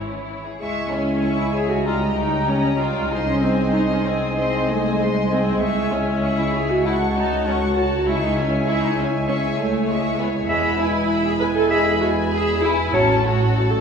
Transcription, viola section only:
Already playing: E3 E4
0.60 G#3
0.91 C#4
1.38 E4
1.55 G#4
1.70 F#4
1.87 F4
2.17 D#4
2.48 C#4
2.78 F4
3.10 D#4
3.27 C#4
3.43 C4
3.74 D#4
3.91 C#4
4.05 C4
4.37 C4
4.68 A3
4.99 G#3
5.30 C4
5.61 G#3
5.91 C#4
6.39 E4
6.54 G#4
6.71 F#4
6.86 E4
7.16 D#4
7.46 C#4
7.77 F#4
8.07 E4
8.22 D#4
8.37 C#4
8.68 E4
8.83 D#4
8.98 C#4
9.28 C#4
9.58 A3
9.89 G#3
10.19 B3
10.49 B3
10.79 E4
11.25 G#4
11.39 B4
11.55 A4
11.70 G#4
12.00 F#4
12.32 G#4
12.62 E4
12.94 C#4
13.24 F#4
13.70 A4

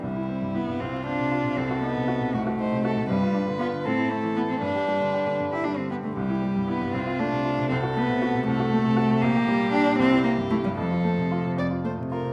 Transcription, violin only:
0.02 E4
0.79 F4
1.58 A4
2.34 F#4
2.59 C5
2.85 A4
3.09 B4
3.85 A4
4.62 B4
6.15 G4
6.93 F4
7.70 A4
8.47 A4
9.22 G4
9.98 G4
10.78 A4
11.58 D5
11.85 C5
12.11 A#4

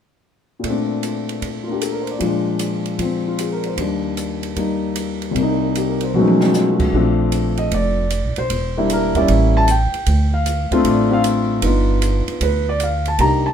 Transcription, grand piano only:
0.59 A#2
0.64 A3 C4
0.70 D4
1.63 F4
1.68 A#3 D4
1.72 G4
1.81 A4
1.92 A#4
2.02 C5
2.11 D5
2.19 A#2 F3 G#3
2.23 D4
2.98 F3 C4
3.28 F4
3.40 G#4
3.52 A#4
3.66 C5
3.75 D#2 D#3 G3
3.81 D4
4.56 G3 A#3 D#4
5.31 C2 C3
5.39 A#3 D#4
5.77 G4
5.90 A#4
6.03 C5
6.14 B2 F#3 G#3 A3 C#4
6.19 D#4
6.54 F4
6.74 F#4
6.94 F3 A3 C4 D4
7.58 D#5
7.74 D5
8.38 C5
8.77 G3 A#3 D4 E4
8.93 A#4
9.16 G3 A#3 C#4 E4 D5
9.57 A5
9.71 G5
10.34 F5
10.72 A3 C4 D4 F4
10.88 D5
11.11 A3 C4 D4 F4 F5
11.63 B3 D4 D#4 F4
12.43 B4
12.69 D5
12.83 F5
13.08 A5
13.20 A#3 D4 D#4 G4 A#5
13.46 A5

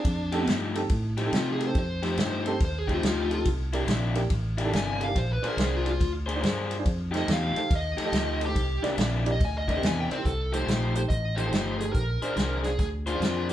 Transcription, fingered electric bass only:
0.05 F2
0.48 G2
0.90 A2
1.33 C3
1.75 F2
2.17 G2
2.60 D#2
3.04 D2
3.46 C2
3.87 A#1
4.30 A1
4.73 G1
5.16 A#1
5.57 C2
6.01 D2
6.43 G2
6.86 F2
7.28 E2
7.56 muted fingered electric bass stroke
7.71 D#2
7.98 muted fingered electric bass stroke
8.12 D2
8.56 C2
8.83 muted fingered electric bass stroke
8.98 A#1
9.40 D2
9.82 E2
10.11 muted fingered electric bass stroke
10.25 C2
10.67 A#1
11.10 A1
11.52 G1
11.95 A#1
12.22 muted fingered electric bass stroke
12.36 C2
12.79 D2
13.20 F2

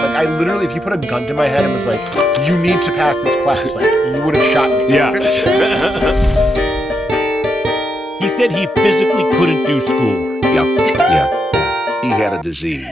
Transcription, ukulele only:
Already playing: F4 A#4 D5 F5
0.26 F4 A#4 F5
0.47 F4 A#4 D5 F5
1.37 F4 A#4 F5
1.60 F4 A#4 D5 F5
1.93 F4 A#4 F5
2.15 F4 G4 A#4 D5
2.49 F4 A#4 D5
2.70 F4 G4 A#4 D5
3.05 F4 A#4 D5
3.25 F4 G4 A#4 D5
3.80 F4 G4 A#4 D5
4.14 F4 A#4 D5
4.35 C4 G4 A#4 D#5
4.70 C4 A#4 D#5
4.91 C4 G4 A#4 D#5
5.24 C4 A#4 D#5
5.45 C4 G4 A#4 D#5
6.01 C4 G4 A#4 D#5
6.36 C4 A#4 D#5
6.56 D#4 G4 A#4 D5
6.90 D#4 A#4 D5
7.11 D#4 G4 A#4 D5
7.44 D#4 A#4 D5
7.66 D#4 G4 A#4 D5
8.21 D#4 G4 A#4 D5
8.54 D#4 A#4 D5
8.76 C4 G4 A4 D5
9.10 C4 A4 D5
9.30 C4 G4 A4 D5
9.64 C4 A4 D5
9.86 C4 G4 A4 D5
10.43 C4 G4 A4 D5
10.76 C4 A4 D5
10.98 F4 G4 A#4 D5
11.31 F4 A#4 D5
11.53 F4 G4 A#4 D5
11.87 F4 A#4 D5
12.09 F4 G4 A#4 D5

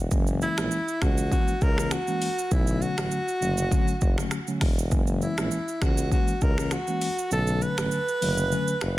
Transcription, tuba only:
Already playing: E1
0.11 F#1
0.58 A#1
1.02 C#2
1.62 C#2
2.52 B1
2.98 A1
3.42 F#1
4.02 F#1
4.61 E1
4.92 F#1
5.38 A#1
5.82 C#2
6.42 C#2
7.32 B1
7.78 A1
8.21 F#1
8.81 F#1

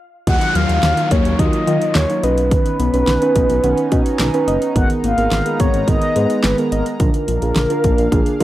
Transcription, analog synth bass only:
0.27 D#2
0.55 D#2
0.69 D#2
0.83 D#2
1.11 D#2
1.25 D#2
1.39 D#2
1.67 D#3
1.95 D#2
2.23 B1
2.79 B1
2.93 B1
3.07 B1
3.36 B1
3.50 B1
3.64 B1
3.92 B2
4.20 B1
4.48 F#1
4.76 G#1
5.04 G#1
5.18 G#1
5.32 G#1
5.60 G#1
5.74 G#1
5.88 G#1
6.16 G#2
6.44 G#1
6.72 G#1
7.00 A#1
7.28 A#1
7.42 A#1
7.56 A#1
7.84 A#1
7.98 A#1
8.12 A#1

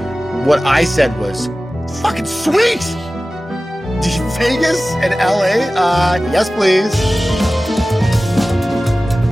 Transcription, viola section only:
0.33 E3 A#3
1.02 D3 B3
1.38 D3 B3
2.09 G3 B3
2.45 G3 B3
3.13 G3 B3
3.49 G3 B3
4.18 A3 D#4
4.55 A3 D#4
5.23 G3 E4
5.59 G3 E4
6.26 C4 F#4
6.62 C4 F#4
7.31 A3 D#4
7.67 A3 D#4
8.35 A#3 C#4
8.71 A#3 C#4

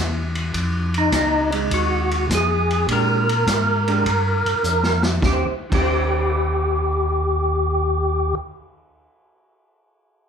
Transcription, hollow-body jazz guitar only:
1.53 G#3 D#4
2.90 G#3 D4 G4
3.88 G#3 D4 G4
5.21 D#3
5.26 C#4
5.30 G4 C5
5.70 D#3
5.75 C#4 G4
5.82 C5

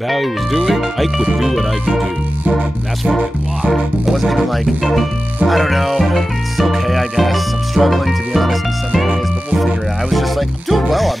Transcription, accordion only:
0.68 D4 F4 A#4
1.27 D4 F4 A4
1.86 D4 F4 A#4
2.45 D4 F4 A#4
3.05 D4 F4 A#4
3.63 D4 F4 A#4
4.22 D4 F4 A#4
4.81 D4 F4 A#4
5.40 D4 F4 A#4
5.99 D4 F4 C5
6.58 D4 F4 A#4
7.16 D4 F4 G4
7.75 D4 F4 A#4
8.34 D4 F4 A#4
8.93 D4 F4 G4
9.53 D4 F4 A#4
10.12 C4 F4 A4
10.70 C4 F4 A4

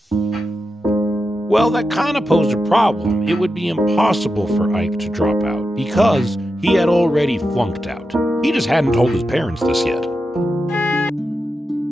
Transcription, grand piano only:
0.11 G#2
0.84 G#3 D#4 C5
1.58 D#3
2.31 G#3 D#4 C5
3.04 G#2
3.77 G#3 D#4 C5
4.50 G#3
5.21 G#3 D#4 C5
5.94 G2
6.67 A#3 D#4 A#4
7.42 G3
8.14 A#3 D#4 A#4
8.87 A#2
9.61 C4 F4 A#4
10.35 F3

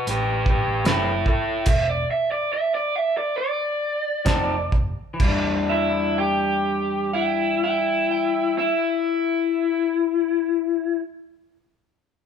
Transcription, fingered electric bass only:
0.07 A1
0.67 A1
0.85 F#1
1.67 E1
4.26 F1
4.73 F1
4.98 muted fingered electric bass stroke
5.20 E2

